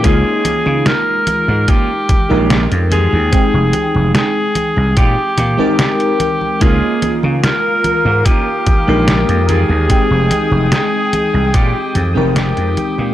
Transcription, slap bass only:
\new Staff \with { instrumentName = "Slap bass" } { \clef bass \time 4/4 \key f \minor \tempo 4 = 73 des,16 r8 des16 r8. aes,16 r8. bes,,8 f,8 ees,16 | r16 f,,16 r16 f,,16 r8. c,16 bes,16 r16 bes,16 r4 r16 | des,16 r8 des16 r8. aes,16 r8. bes,,8 f,8 ees,16 | r16 f,,16 r16 f,,16 r8. c,16 bes,16 r16 f,16 f,,8 f,16 r16 bes,16 | }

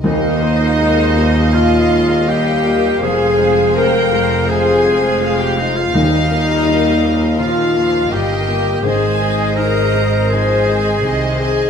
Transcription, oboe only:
\new Staff \with { instrumentName = "Oboe" } { \time 4/4 \key ees \major \tempo 4 = 82 ees'2 f'4 g'4 | aes'4 bes'4 aes'4~ aes'16 g'16 ees'16 f'16 | ees'4.~ ees'16 r16 f'4 g'4 | aes'4 bes'4 aes'4. aes'8 | }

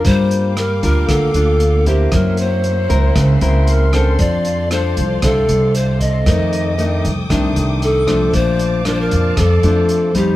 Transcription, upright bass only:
\new Staff \with { instrumentName = "Upright bass" } { \clef bass \time 4/4 \key g \minor \tempo 4 = 116 g,4. d,8 d,8 d,4. | fis,4. cis,8 cis,8 cis,4. | f,4. c,8 c,8 c,4. | f,4. c,8 c,8 c,4. |
bes,,4. f,8 f,8 f,4. | }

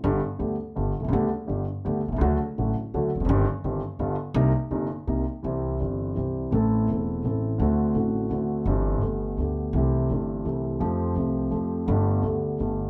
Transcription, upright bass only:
\new Staff \with { instrumentName = "Upright bass" } { \clef bass \time 3/4 \key c \minor \tempo 4 = 168 g,,16. r8 r32 d,16. r8 r32 g,,16. r16 b,,32 c,32 des,32 | d,16. r8 r32 g,,16. r8 r32 d,16. r16 b,,32 c,32 des,32 | d,16. r8 r32 a,,16. r8 r32 d,16. r16 e,,32 f,,32 fis,,32 | g,,16. r8 r32 g,,16. r8 r32 g,,16. r8 r32 |
c,16. r8 r32 g,,16. r8 r32 c,16. r8 r32 | \key c \major c,4 g,,4 c,4 | a,,4 e,,4 a,,4 | d,4 a,,4 d,4 |
g,,4 g,,4 d,4 | c,4 g,,4 c,4 | f,4 c,4 f,4 | g,,4 d,4 g,,4 | }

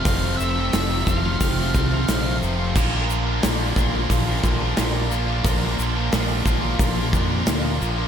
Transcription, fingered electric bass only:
\new Staff \with { instrumentName = "Fingered electric bass" } { \clef bass \time 4/4 \key bes \lydian \tempo 4 = 89 f,,8 f,,8 f,,8 f,,8 f,,8 c,8 bes,,8 f,,8 | bes,,4 bes,,8 bes,,8 bes,,8 bes,,8 bes,,4 | bes,,8 bes,,8 bes,,8 bes,,8 bes,,8 f,8 d,8 bes,,8 | }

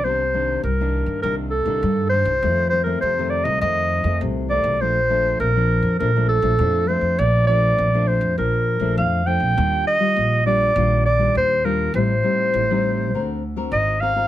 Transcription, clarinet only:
\new Staff \with { instrumentName = "Clarinet" } { \time 4/4 \key bes \major \tempo 4 = 101 c''4 bes'4 bes'8 a'4 c''8~ | c''8 c''16 bes'16 c''8 d''16 ees''16 ees''4 r8 d''8 | c''4 bes'4 bes'8 a'4 c''8 | d''8 d''4 c''8 bes'4 f''8 g''8~ |
g''8 ees''4 d''4 d''8 c''8 bes'8 | c''2~ c''8 r8 ees''8 f''8 | }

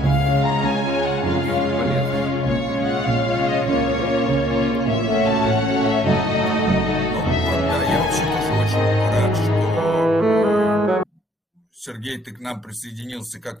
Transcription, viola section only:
\new Staff \with { instrumentName = "Viola section" } { \time 6/8 \key des \major \tempo 4. = 98 r8 <aes des'>4. <aes des'>4 | <aes des'>8 <aes des'>4. <aes des'>4 | r8 <aes des'>4. <aes des'>4 | <bes des'>8 <bes des'>4. <bes des'>4 |
\key gis \phrygian r8 <a cis'>4. <a cis'>4 | <a dis'>8 <a dis'>4. <a dis'>4 | r8 <e cis'>4 <dis dis'>8 <dis dis'>4 | r8 <dis bis>4 fis8 e8 dis8 |
r2. | }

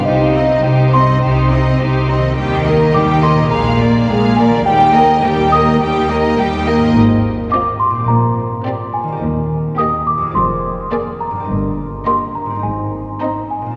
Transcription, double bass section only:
\new Staff \with { instrumentName = "Double bass section" } { \clef bass \time 4/4 \key ees \major \tempo 4 = 105 c,4 c,4 c,4 c,4 | ees,4 ees,4 bes,,4 bes,,4 | ees,4 ees,4 ees,4 ees,4 | aes,,4 r4 bes,,4 r4 |
ees,4 r4 f,,4 r4 | g,,4 r4 aes,,4 r4 | }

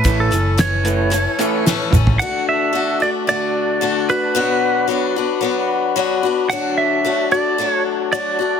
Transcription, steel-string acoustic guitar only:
\new Staff \with { instrumentName = "Steel-string acoustic guitar" } { \time 4/4 \key d \major \tempo 4 = 112 <a, e a cis' e'>8 <a cis' e'>8 <a, e a cis' e'>4 <e a cis' e'>8 <a cis' e'>8 <a, e a cis' e'>8 <a cis' e'>8 | <d a d' fis'>4 <d a d' fis'>8 <a d' fis'>8 <d a d' fis'>4 <d a d' fis'>8 <a d' fis'>8 | <b, fis b d' fis'>4 <fis b d' fis'>8 <b d' fis'>8 <fis b d' fis'>4 <fis b d' fis'>8 <b d' fis'>8 | <d fis a d' fis'>4 <fis a d' fis'>8 <a d' fis'>8 <fis a d' fis'>4 <fis a d' fis'>8 <a d' fis'>8 | }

